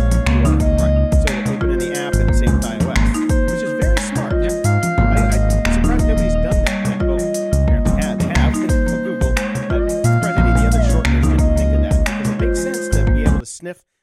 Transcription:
Already playing: A#1 C#5
0.11 open hi-hat, muted conga, shaker
0.26 C#2 A#3, finger snap
0.45 D#4, open hi-hat, low conga, shaker
0.60 A#3 D#5, kick, open hi-hat, shaker
0.78 open hi-hat, high conga, shaker
1.12 C#2, kick, open hi-hat, shaker
1.27 G#3 C#5, finger snap, open hi-hat, shaker
1.45 open hi-hat, low conga, shaker
1.61 F4 C5, kick, muted conga
1.80 open hi-hat, high conga, shaker
1.95 open hi-hat, shaker
2.13 G#1, open hi-hat, muted conga, shaker
2.28 A#3, kick
2.47 C#2 G#3, kick, muted conga, low conga, shaker
2.62 open hi-hat, shaker
2.80 open hi-hat, muted conga, high conga, low conga, shaker
2.96 G#1 A#3, finger snap, muted conga
3.14 D#4, open hi-hat, shaker
3.29 A#3 C5, kick, open hi-hat, shaker
3.48 open hi-hat, high conga, shaker
3.82 G#1, kick, open hi-hat, shaker
3.97 G#3 C#5, finger snap, open hi-hat, shaker
4.15 open hi-hat, low conga, shaker
4.31 F4 D#5, kick
4.49 open hi-hat, high conga, shaker
4.64 G#2 F5, open hi-hat, shaker
4.83 open hi-hat, high conga, shaker
4.98 G#1 A#3, low conga
5.17 G#3, low conga, shaker
5.32 D#5, open hi-hat, shaker
5.50 open hi-hat, muted conga, shaker
5.65 D#1 A#3, finger snap
5.84 D#4, open hi-hat, low conga, shaker
5.99 A#3 D#5, kick, open hi-hat, shaker
6.17 open hi-hat, high conga, shaker
6.51 D#1, kick, open hi-hat, shaker
6.66 G3 C#5, finger snap, open hi-hat, shaker
6.85 open hi-hat, low conga, shaker
7.00 F4 D#5, kick, muted conga
7.19 open hi-hat, high conga, shaker
7.34 open hi-hat, shaker
7.53 C#2, open hi-hat, muted conga, shaker
7.68 A#3, kick
7.85 D#1 G3, kick, muted conga, low conga, shaker
8.02 open hi-hat, shaker
8.20 open hi-hat, muted conga, high conga, low conga, shaker
8.35 C#2 A#3, finger snap, muted conga
8.54 D#4, open hi-hat, shaker
8.69 A#3 C5, kick, open hi-hat, shaker
8.87 open hi-hat, high conga, shaker
9.21 A#1, kick, open hi-hat, shaker
9.36 G#3 C#5, finger snap, open hi-hat, shaker
9.55 open hi-hat, low conga, shaker
9.70 F4 D#5, kick
9.88 open hi-hat, high conga, shaker
10.04 A#2 F5, open hi-hat, shaker
10.22 open hi-hat, high conga, shaker
10.37 A#1 A#3, low conga
10.38 low conga
10.55 G#3, low conga, shaker
10.72 C#5, open hi-hat, shaker
10.89 open hi-hat, muted conga, shaker
11.05 C#2 A#3, finger snap
11.23 D#4, open hi-hat, low conga, shaker
11.38 A#3 D#5, kick, open hi-hat, shaker
11.57 open hi-hat, high conga, shaker
11.91 C#2, kick, open hi-hat, shaker
12.06 G#3 C#5, finger snap, open hi-hat, shaker
12.25 open hi-hat, low conga, shaker
12.39 F4 C5, kick, muted conga
12.58 open hi-hat, high conga, shaker
12.74 open hi-hat, shaker
12.92 G#1, open hi-hat, muted conga, shaker
13.07 A#3, kick
13.26 C#2 G#3, kick, muted conga, low conga, shaker

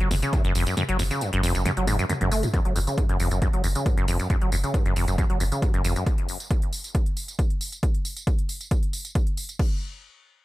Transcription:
0.00 F#1 F#3, closed hi-hat
0.11 F#1 F2, open hi-hat, mid tom, tambourine
0.22 C#3, closed hi-hat, tambourine
0.33 F#2, kick, closed hi-hat, mid tom, tambourine
0.45 F#1 F#2, closed hi-hat
0.55 F#1 F2, open hi-hat, tambourine
0.67 F#2, closed hi-hat, tambourine
0.77 F#2, closed hi-hat, mid tom, tambourine
0.89 F#1 F#3, closed hi-hat
0.99 F#1 F2, open hi-hat, mid tom, tambourine
1.11 C#3, closed hi-hat, tambourine
1.21 F#2, closed hi-hat, tambourine
1.33 F#1 F#2, closed hi-hat
1.43 F#1 F2, open hi-hat, tambourine
1.55 F#1 F#2, closed hi-hat, tambourine
1.65 F#2, closed hi-hat, mid tom, tambourine
1.77 F#1 F#3, closed hi-hat
1.87 F#1 G#2, open hi-hat, mid tom, high tom, tambourine
1.99 F#2, closed hi-hat, tambourine
2.09 F#2, closed hi-hat, mid tom, tambourine
2.21 F#1 F#2, closed hi-hat, mid tom
2.32 F#1 A3, open hi-hat, tambourine
2.43 F#2, closed hi-hat, mid tom, tambourine
2.54 F#2, kick, closed hi-hat, tambourine
2.65 F#1 F#3, closed hi-hat
2.76 F#1 F2, open hi-hat, tambourine
2.87 C#3, closed hi-hat, tambourine
2.98 F#2, kick, closed hi-hat, tambourine
3.09 F#1 F#2, closed hi-hat
3.20 F#1 F2, open hi-hat, tambourine
3.31 F#1 F#2, closed hi-hat, tambourine
3.42 F#2, kick, closed hi-hat, tambourine
3.53 F#1 F#3, closed hi-hat
3.64 F#1 F2, open hi-hat, tambourine
3.75 C#3, closed hi-hat, tambourine
3.86 F#2, kick, closed hi-hat, tambourine
3.97 F#1 F#2, closed hi-hat
4.08 F#1 F2, open hi-hat, tambourine
4.19 F#2, closed hi-hat, tambourine
4.30 F#2, kick, closed hi-hat, tambourine
4.41 F#1 F#3, closed hi-hat
4.52 F#1 F2, open hi-hat, tambourine
4.64 C#3, closed hi-hat, tambourine
4.74 F#2, kick, closed hi-hat, tambourine
4.86 F#1 F#2, closed hi-hat
4.96 F#1 F2, open hi-hat, tambourine
5.08 F#1 F#2, closed hi-hat, tambourine
5.18 F#2, kick, closed hi-hat, tambourine
5.30 F#1 F#3, closed hi-hat
5.40 F#1 F2, open hi-hat, tambourine
5.52 C#3, closed hi-hat, tambourine
5.62 F#2, kick, closed hi-hat, tambourine
5.74 F#1 F#2, closed hi-hat
5.84 F#1 F2, open hi-hat, tambourine
5.96 F#2, closed hi-hat, tambourine
6.06 kick, closed hi-hat, tambourine
6.18 closed hi-hat
6.29 open hi-hat, tambourine
6.40 closed hi-hat, tambourine
6.51 kick, closed hi-hat, tambourine
6.62 closed hi-hat
6.73 open hi-hat, tambourine
6.84 closed hi-hat, tambourine
6.95 kick, closed hi-hat, tambourine
7.06 closed hi-hat
7.17 open hi-hat, tambourine
7.28 closed hi-hat, tambourine
7.39 kick, closed hi-hat, tambourine
7.50 closed hi-hat
7.61 open hi-hat, tambourine
7.72 closed hi-hat, tambourine
7.83 kick, closed hi-hat, tambourine
7.95 closed hi-hat
8.05 open hi-hat, tambourine
8.17 closed hi-hat, tambourine
8.27 kick, closed hi-hat, tambourine
8.39 closed hi-hat
8.49 open hi-hat, tambourine
8.61 closed hi-hat, tambourine
8.71 kick, closed hi-hat, tambourine
8.83 closed hi-hat
8.93 open hi-hat, tambourine
9.05 closed hi-hat, tambourine
9.15 kick, closed hi-hat, tambourine
9.27 closed hi-hat
9.37 open hi-hat, tambourine
9.49 closed hi-hat, tambourine
9.59 kick, crash

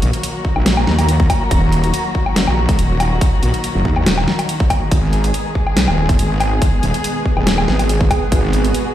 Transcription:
Already playing: D#3 F#3 A#3 F#4 A#5
0.02 A#1, closed hi-hat
0.13 closed hi-hat
0.23 closed hi-hat
0.45 kick
0.56 A#1, low woodblock
0.66 snare, closed hi-hat
0.77 low woodblock
0.87 D#2, snare
0.99 closed hi-hat, low woodblock
1.09 closed hi-hat
1.20 kick
1.30 kick, closed hi-hat, low woodblock
1.51 D#1, kick, closed hi-hat
1.72 closed hi-hat
1.84 closed hi-hat
1.94 closed hi-hat
2.15 kick
2.26 low woodblock
2.36 F#1, snare, closed hi-hat
2.47 A#1, low woodblock
2.69 C#2, kick, closed hi-hat
2.79 D#1, closed hi-hat
3.00 closed hi-hat, low woodblock
3.21 kick, closed hi-hat
3.43 A#1, closed hi-hat
3.54 closed hi-hat
3.64 closed hi-hat
3.75 F#1
3.85 D#2, kick
3.96 low woodblock
4.06 D#1, snare, closed hi-hat
4.18 low woodblock
4.28 snare
4.39 closed hi-hat, low woodblock
4.49 closed hi-hat
4.60 kick
4.70 kick, closed hi-hat, low woodblock
4.91 G#1 G#3 B3 G#4, kick, closed hi-hat
5.10 G#4, closed hi-hat
5.24 closed hi-hat
5.34 closed hi-hat
5.55 kick
5.67 low woodblock
5.77 B1, snare, closed hi-hat
5.88 D#1, low woodblock
6.09 F#1, kick, closed hi-hat
6.19 G#1, closed hi-hat
6.24 G#5
6.40 closed hi-hat, low woodblock
6.62 kick, closed hi-hat
6.83 D#1, closed hi-hat
6.94 closed hi-hat
7.04 closed hi-hat
7.26 kick
7.37 D#1, low woodblock
7.47 snare, closed hi-hat
7.58 low woodblock
7.68 G#1, snare
7.79 closed hi-hat, low woodblock
7.89 closed hi-hat
8.01 kick
8.11 kick, closed hi-hat, low woodblock
8.32 G#1 F#4, kick, closed hi-hat
8.53 closed hi-hat
8.64 closed hi-hat
8.74 closed hi-hat

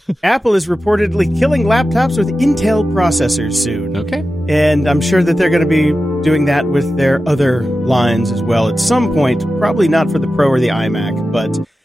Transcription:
0.55 E2 E3 B3 G4
0.91 D4
1.09 B4
1.22 G4
3.84 F2 F3 D4 A4
3.97 C4
4.44 A4
4.58 F4
7.13 G2 E3 G3 B3 B4
7.50 D4
7.74 G4 B4
10.41 A2 A3 C4 A4
11.17 C5

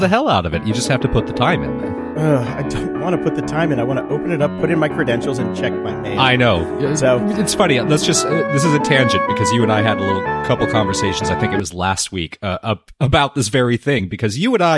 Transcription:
0.52 A2
0.70 B3 C#4 A4
0.85 B3 C#4 A4
1.01 E2
1.18 B3 C#4 A4
1.34 B3 C#4 A4
1.49 A2
1.66 B3 C#4 A4
1.82 B3 C#4 A4
1.97 E2
2.16 B3 C#4 A4
2.31 B3 C#4 A4
2.46 D2
2.63 A3 D4 F#4
2.79 A3 D4 F#4
2.94 A1
3.13 A3 D4 F#4
3.28 A3 D4 F#4
3.43 D2
3.61 A3 D4 F#4
3.74 A3 D4 F#4
3.91 A1
4.09 A3 D4 F#4
4.24 A3 D4 F#4
4.40 F#2
4.59 A3 C#4 F#4
4.73 A3 C#4 F#4
4.90 C#2
5.07 A3 C#4 F#4
5.22 A3 C#4 F#4
5.39 F#2
5.56 A3 C#4 F#4
5.72 A3 C#4 F#4
5.88 C#2
6.06 A3 C#4 F#4
6.21 A3 C#4 F#4
6.37 E2
6.55 G#3 E4 F#4
6.69 G#3 E4 F#4
6.85 B1
7.03 G#3 E4 F#4
7.19 G#3 E4 F#4
7.34 E2
7.52 G#3 E4 F#4
7.67 G#3 E4 F#4
7.82 B1
8.01 G#3 E4 F#4
8.15 G#3 E4 F#4 E5
8.31 A2 C#5
8.48 C#5
8.64 A3 B3 C#4 B4
8.79 A3 B3 C#4 A4
8.97 C#5
9.28 A2 B4
9.58 A3 B3 C#4 A4 B4
9.77 A3 B3 C#4 C#5
9.87 C#5
10.00 C#5
10.09 B4
10.25 D2 A4
10.58 F#3 A3 D4 C#5
10.73 F#3 A3 D4 B4
10.86 B4
10.97 B4
11.06 A4
11.21 D2 A4
11.39 F#4
11.53 F#3 A3 D4 G#4

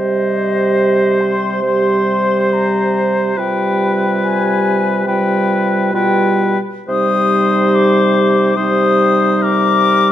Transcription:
Already playing: C3 G3 G4 C5 D#5
1.21 C6
1.62 G3 G4 C5 C6
2.53 A#5
3.36 C3 G3 F4 B4 G5
4.24 G#5
5.06 G3 F4 B4 G5
5.92 B2 G3 F4 B4 G5
6.88 C3 G3 D#4 C5 D#6
7.75 D6
8.56 G3 D#4 C5 D#6
9.42 A#4 D6

